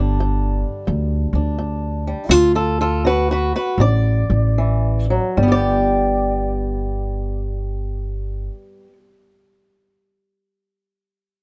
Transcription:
Already playing: upright bass G1, steel-string acoustic guitar G2 D3 G3
0.00 steel-string acoustic guitar D4
0.20 steel-string acoustic guitar G2
0.87 upright bass D2, steel-string acoustic guitar G2
1.33 upright bass D2, steel-string acoustic guitar D4
1.58 steel-string acoustic guitar G2
2.07 steel-string acoustic guitar G3
2.29 upright bass D2, steel-string acoustic guitar D3 F4 A4
2.55 steel-string acoustic guitar F4 A4
2.81 steel-string acoustic guitar F4 A4
3.05 steel-string acoustic guitar D3 F#4 B4
3.31 steel-string acoustic guitar F#4 B4
3.56 steel-string acoustic guitar F#4 B4
3.78 upright bass A1, steel-string acoustic guitar D3 D5
4.30 upright bass A1
4.58 steel-string acoustic guitar E3
5.10 steel-string acoustic guitar F#3
5.37 upright bass G1, steel-string acoustic guitar G3
5.43 steel-string acoustic guitar B3
5.48 steel-string acoustic guitar G4 D5

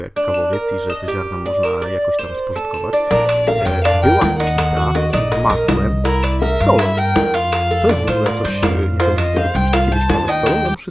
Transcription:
0.16 cuban tres D4
0.34 claves
0.53 cuban tres A#4
0.90 cuban tres D#5, claves
1.08 cuban tres G4
1.46 cuban tres D5
1.63 cuban tres A#4, claves
1.82 cuban tres D5
2.19 cuban tres C5, claves
2.56 cuban tres A4
2.74 claves
2.93 cuban tres D4
3.11 upright bass A#1, cuban tres D4, violin A#4, high bongo, high timbale
3.29 violin D5, high timbale, claves
3.47 cuban tres A#4, violin F5, high bongo, low timbale
3.66 upright bass F2, violin G5, high timbale
3.84 cuban tres D4, violin F5, high bongo, high timbale, claves
4.02 cuban tres A#4, violin G5
4.21 upright bass D#2, high bongo, low bongo, high timbale, low timbale
4.39 cuban tres D#4, violin F#5, high timbale
4.58 high bongo, high timbale, claves
4.76 cuban tres F#4, high bongo
4.95 violin D#5, high bongo, high timbale, low timbale
5.13 upright bass A#1, cuban tres D#4, violin D5, high bongo, high timbale, claves
5.32 violin D#5, high bongo, high timbale
5.50 upright bass A#1, cuban tres A#4, high bongo, high timbale
5.68 upright bass C2, cuban tres D#5, high bongo, low bongo, high timbale, low timbale, claves
6.05 cuban tres E4, violin A#4, high bongo, high timbale
6.23 violin D5, high timbale, claves
6.42 cuban tres A#4, violin E5, high bongo, low timbale
6.60 upright bass G2, violin F5, high timbale
6.79 cuban tres E4, violin E5, high bongo, high timbale, claves
6.97 cuban tres A#4, violin G5
7.15 upright bass F2, high bongo, low bongo, high timbale, low timbale
7.34 cuban tres F4, violin F5, high timbale
7.52 high bongo, high timbale, claves
7.71 cuban tres A4, high bongo
7.89 violin D5, high bongo, high timbale, low timbale
8.07 upright bass A2, cuban tres F4, violin C5, high bongo, high timbale, claves
8.26 violin D5, high bongo, high timbale
8.44 upright bass G2, cuban tres C5, high bongo, high timbale
8.63 upright bass F2, cuban tres F5, high bongo, low bongo, high timbale, low timbale, claves
9.00 cuban tres F4, violin C5, high bongo, high timbale
9.18 violin D#5, high timbale, claves
9.36 cuban tres C5, violin F5, high bongo, low timbale
9.55 upright bass C2, violin G5, high timbale
9.73 cuban tres F4, violin F5, high bongo, high timbale, claves
9.92 cuban tres C5, violin A5
10.09 upright bass D#2, high bongo, low bongo, high timbale, low timbale
10.28 cuban tres D#4, violin G5, high timbale
10.46 high bongo, high timbale, claves
10.65 cuban tres G4, high bongo

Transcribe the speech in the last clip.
jak kawowiec i że te ziarna można jakoś tam spożytkować, była pita z masłem i z solą. To jest w ogóle coś niesamowitego. Piliście kiedyś kawę z solą? Ja muszę